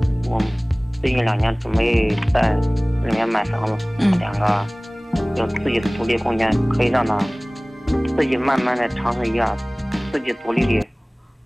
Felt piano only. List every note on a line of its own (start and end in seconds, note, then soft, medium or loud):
0.00 1.69 F3 medium
0.00 1.70 A#3 medium
0.00 1.71 D4 medium
0.00 1.72 A4 medium
1.74 2.40 F3 medium
1.74 2.42 A#3 medium
1.74 2.43 D4 soft
1.74 2.44 F4 medium
2.42 5.11 F3 medium
2.42 5.12 A#3 medium
2.46 5.13 D4 medium
2.46 5.14 A4 medium
5.13 6.48 F3 medium
5.13 6.49 G#3 medium
5.17 6.50 D#4 medium
5.17 6.51 G4 medium
6.49 7.84 D3 medium
6.49 7.85 G#3 medium
6.53 7.86 C4 medium
6.53 7.87 G4 medium
7.87 10.56 D#3 medium
7.87 10.57 A#3 medium
7.91 10.58 C4 medium
7.91 10.59 G4 medium
10.57 10.82 F3 medium
10.57 10.82 G#3 medium
10.61 10.82 B3 medium
10.61 10.82 G4 medium